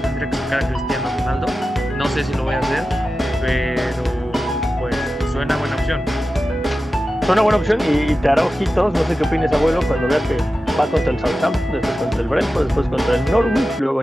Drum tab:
HH |x-xxx-x-|x-xxx-xx|x-xxx-xx|x-xxx-xx|
SD |--o---oo|--o---o-|--o---o-|--o---o-|
BD |o---o---|o---o---|o---o--o|o---o---|

HH |x-xxx-x-|x-xxx-xx|x-xxx-xx|x-xxx-xx|
SD |--o---oo|--o---o-|--o---o-|--o---o-|
BD |o---o---|o---o---|o---o--o|o---o---|

HH |x-xxx-xx|x-xxx-xx|x-xxx-xx|x-xxx-xx|
SD |--o---o-|--o---o-|--o---o-|--o---o-|
BD |o---o--o|o---o---|o---o--o|o---o---|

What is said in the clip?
tendría que sacar a Cristiano Ronaldo. No sé si lo voy a hacer, pero pues suena buena opción. Suena buena opción y, y te hará ojitos, no sé qué opines, abuelo, cuando veas que va contra el Southampton, después contra el Brentford, después contra el Norwich, luego